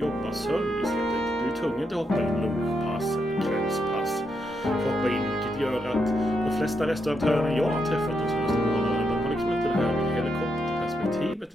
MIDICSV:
0, 0, Header, 1, 3, 480
1, 0, Start_track
1, 0, Key_signature, -3, "major"
1, 0, Tempo, 851064
1, 1188, Time_signature, 6, 3, 24, 8
1, 6392, End_track
2, 0, Start_track
2, 0, Title_t, "Horn section"
2, 0, Program_c, 0, 61
2, 0, Note_on_c, 0, 56, 64
2, 0, Note_on_c, 0, 60, 63
2, 1, Note_on_c, 0, 67, 83
2, 211, Note_off_c, 0, 60, 0
2, 212, Note_off_c, 0, 56, 0
2, 234, Note_off_c, 0, 67, 0
2, 243, Note_on_c, 0, 68, 84
2, 475, Note_off_c, 0, 68, 0
2, 480, Note_on_c, 0, 70, 95
2, 482, Note_on_c, 0, 65, 73
2, 485, Note_on_c, 0, 63, 62
2, 1014, Note_off_c, 0, 70, 0
2, 1173, Note_off_c, 0, 65, 0
2, 1174, Note_off_c, 0, 63, 0
2, 1439, Note_on_c, 0, 65, 72
2, 1657, Note_off_c, 0, 65, 0
2, 1685, Note_on_c, 0, 67, 83
2, 1917, Note_off_c, 0, 67, 0
2, 1929, Note_on_c, 0, 58, 70
2, 1929, Note_on_c, 0, 67, 92
2, 1933, Note_on_c, 0, 62, 68
2, 2376, Note_off_c, 0, 67, 0
2, 2401, Note_on_c, 0, 70, 88
2, 2616, Note_off_c, 0, 58, 0
2, 2618, Note_off_c, 0, 62, 0
2, 2635, Note_off_c, 0, 70, 0
2, 2646, Note_on_c, 0, 60, 75
2, 2647, Note_on_c, 0, 63, 67
2, 2649, Note_on_c, 0, 68, 98
2, 3118, Note_off_c, 0, 68, 0
2, 3130, Note_on_c, 0, 70, 85
2, 3334, Note_off_c, 0, 60, 0
2, 3335, Note_off_c, 0, 63, 0
2, 3359, Note_off_c, 0, 70, 0
2, 3366, Note_on_c, 0, 63, 57
2, 3367, Note_on_c, 0, 60, 57
2, 3371, Note_on_c, 0, 66, 80
2, 3899, Note_off_c, 0, 66, 0
2, 4053, Note_off_c, 0, 63, 0
2, 4054, Note_off_c, 0, 60, 0
2, 4320, Note_on_c, 0, 68, 97
2, 4537, Note_off_c, 0, 68, 0
2, 4552, Note_on_c, 0, 67, 97
2, 4554, Note_on_c, 0, 63, 76
2, 4556, Note_on_c, 0, 60, 80
2, 5246, Note_off_c, 0, 63, 0
2, 5247, Note_off_c, 0, 60, 0
2, 5268, Note_off_c, 0, 67, 0
2, 5274, Note_on_c, 0, 65, 85
2, 5509, Note_off_c, 0, 65, 0
2, 5513, Note_on_c, 0, 67, 96
2, 5515, Note_on_c, 0, 58, 72
2, 5515, Note_on_c, 0, 60, 67
2, 5747, Note_off_c, 0, 60, 0
2, 5748, Note_off_c, 0, 58, 0
2, 5749, Note_off_c, 0, 67, 0
2, 5754, Note_on_c, 0, 60, 66
2, 5755, Note_on_c, 0, 58, 59
2, 5755, Note_on_c, 0, 65, 90
2, 6229, Note_off_c, 0, 65, 0
2, 6230, Note_off_c, 0, 60, 0
2, 6237, Note_on_c, 0, 55, 58
2, 6237, Note_on_c, 0, 60, 50
2, 6239, Note_on_c, 0, 63, 76
2, 6392, Note_off_c, 0, 55, 0
2, 6392, Note_off_c, 0, 58, 0
2, 6392, Note_off_c, 0, 60, 0
2, 6392, Note_off_c, 0, 63, 0
2, 6392, End_track
3, 0, Start_track
3, 0, Title_t, "Grand piano"
3, 0, Program_c, 1, 0
3, 0, Control_c, 1, 64, 127
3, 0, Note_on_c, 1, 34, 54
3, 0, Note_on_c, 1, 46, 47
3, 0, Note_on_c, 1, 56, 58
3, 0, Note_on_c, 1, 58, 69
3, 0, Note_on_c, 1, 63, 55
3, 0, Note_on_c, 1, 72, 70
3, 382, Note_off_c, 1, 58, 0
3, 384, Note_off_c, 1, 63, 0
3, 387, Note_off_c, 1, 56, 0
3, 389, Note_off_c, 1, 72, 0
3, 461, Note_on_c, 1, 58, 55
3, 467, Note_on_c, 1, 63, 49
3, 470, Note_on_c, 1, 68, 56
3, 474, Note_on_c, 1, 72, 58
3, 1103, Note_off_c, 1, 58, 0
3, 1107, Note_off_c, 1, 63, 0
3, 1108, Note_off_c, 1, 68, 0
3, 1110, Note_off_c, 1, 72, 0
3, 1166, Note_off_c, 1, 34, 0
3, 1166, Note_off_c, 1, 46, 0
3, 1182, Note_on_c, 1, 55, 75
3, 1186, Note_on_c, 1, 63, 66
3, 1189, Note_on_c, 1, 39, 65
3, 1190, Note_on_c, 1, 51, 61
3, 1192, Note_on_c, 1, 65, 69
3, 1195, Note_on_c, 1, 74, 85
3, 1196, Control_c, 1, 64, 0
3, 1278, Control_c, 1, 64, 127
3, 1824, Note_off_c, 1, 55, 0
3, 1826, Note_off_c, 1, 63, 0
3, 1829, Note_off_c, 1, 65, 0
3, 1830, Note_off_c, 1, 74, 0
3, 1902, Note_on_c, 1, 55, 57
3, 1908, Note_on_c, 1, 62, 52
3, 1911, Note_on_c, 1, 65, 49
3, 1917, Note_on_c, 1, 70, 52
3, 1949, Note_off_c, 1, 70, 0
3, 1952, Note_on_c, 1, 72, 62
3, 2544, Note_off_c, 1, 55, 0
3, 2547, Note_off_c, 1, 62, 0
3, 2548, Note_off_c, 1, 65, 0
3, 2569, Note_off_c, 1, 72, 0
3, 2606, Note_off_c, 1, 39, 0
3, 2606, Note_off_c, 1, 51, 0
3, 2617, Note_on_c, 1, 56, 73
3, 2621, Note_on_c, 1, 60, 67
3, 2624, Note_on_c, 1, 32, 52
3, 2625, Note_on_c, 1, 44, 53
3, 2626, Note_on_c, 1, 79, 63
3, 2631, Note_on_c, 1, 69, 60
3, 2636, Control_c, 1, 64, 0
3, 2666, Note_off_c, 1, 69, 0
3, 2670, Note_on_c, 1, 70, 77
3, 2723, Control_c, 1, 64, 127
3, 3261, Note_off_c, 1, 56, 0
3, 3263, Note_off_c, 1, 60, 0
3, 3265, Note_off_c, 1, 79, 0
3, 3287, Note_off_c, 1, 70, 0
3, 3323, Note_off_c, 1, 32, 0
3, 3323, Note_off_c, 1, 44, 0
3, 3344, Note_on_c, 1, 57, 53
3, 3346, Note_on_c, 1, 63, 59
3, 3351, Note_on_c, 1, 33, 59
3, 3352, Note_on_c, 1, 45, 56
3, 3354, Note_on_c, 1, 66, 50
3, 3356, Control_c, 1, 64, 0
3, 3359, Note_on_c, 1, 72, 58
3, 3440, Control_c, 1, 64, 127
3, 3983, Note_off_c, 1, 57, 0
3, 3985, Note_off_c, 1, 63, 0
3, 3989, Note_off_c, 1, 66, 0
3, 3991, Note_off_c, 1, 72, 0
3, 4046, Note_off_c, 1, 33, 0
3, 4047, Note_off_c, 1, 45, 0
3, 4064, Note_on_c, 1, 53, 65
3, 4070, Note_on_c, 1, 34, 62
3, 4070, Note_on_c, 1, 46, 67
3, 4070, Note_on_c, 1, 58, 74
3, 4074, Control_c, 1, 64, 0
3, 4074, Note_on_c, 1, 63, 82
3, 4078, Note_on_c, 1, 70, 82
3, 4101, Note_on_c, 1, 51, 88
3, 4102, Note_off_c, 1, 53, 0
3, 4168, Control_c, 1, 64, 127
3, 4706, Note_off_c, 1, 58, 0
3, 4708, Note_off_c, 1, 63, 0
3, 4710, Note_off_c, 1, 70, 0
3, 4722, Note_off_c, 1, 51, 0
3, 4765, Note_off_c, 1, 34, 0
3, 4765, Note_off_c, 1, 46, 0
3, 4777, Note_on_c, 1, 56, 57
3, 4784, Note_on_c, 1, 34, 63
3, 4784, Note_on_c, 1, 60, 51
3, 4786, Note_on_c, 1, 46, 62
3, 4788, Note_on_c, 1, 63, 55
3, 4792, Control_c, 1, 64, 0
3, 4793, Note_on_c, 1, 70, 74
3, 4907, Control_c, 1, 64, 127
3, 5419, Note_off_c, 1, 56, 0
3, 5422, Note_off_c, 1, 60, 0
3, 5424, Note_off_c, 1, 63, 0
3, 5427, Note_off_c, 1, 70, 0
3, 5481, Note_off_c, 1, 34, 0
3, 5482, Note_off_c, 1, 46, 0
3, 5496, Note_on_c, 1, 55, 65
3, 5502, Note_on_c, 1, 63, 67
3, 5504, Note_on_c, 1, 39, 53
3, 5504, Note_on_c, 1, 51, 53
3, 5507, Note_on_c, 1, 65, 60
3, 5511, Control_c, 1, 64, 0
3, 5513, Note_on_c, 1, 72, 77
3, 5611, Control_c, 1, 64, 127
3, 6138, Note_off_c, 1, 55, 0
3, 6141, Note_off_c, 1, 63, 0
3, 6144, Note_off_c, 1, 65, 0
3, 6147, Note_off_c, 1, 72, 0
3, 6220, Note_on_c, 1, 55, 58
3, 6223, Note_on_c, 1, 63, 53
3, 6230, Note_on_c, 1, 65, 50
3, 6234, Note_on_c, 1, 72, 59
3, 6392, Note_off_c, 1, 39, 0
3, 6392, Note_off_c, 1, 51, 0
3, 6392, Note_off_c, 1, 55, 0
3, 6392, Note_off_c, 1, 63, 0
3, 6392, Note_off_c, 1, 65, 0
3, 6392, Note_off_c, 1, 72, 0
3, 6392, End_track
0, 0, End_of_file